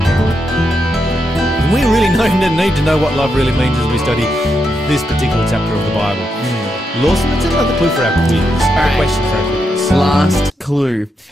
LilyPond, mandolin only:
\new Staff \with { instrumentName = "Mandolin" } { \time 4/4 \key e \dorian \tempo 4 = 137 g''4 g''8 g''8 e''4 g''4 | a''8 a''2. r8 | r8 a'16 b'16 cis''8 d''4 e''4 fis''8 | e''2. r4 |
r4 d''8. e''16 g''4. a''8~ | a''2.~ a''8 r8 | }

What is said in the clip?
And we really know, need to know what love really means as we study this particular chapter of the Bible. Lawson, let's have another clue for our quiz. Another right. question for our quiz. Last clue.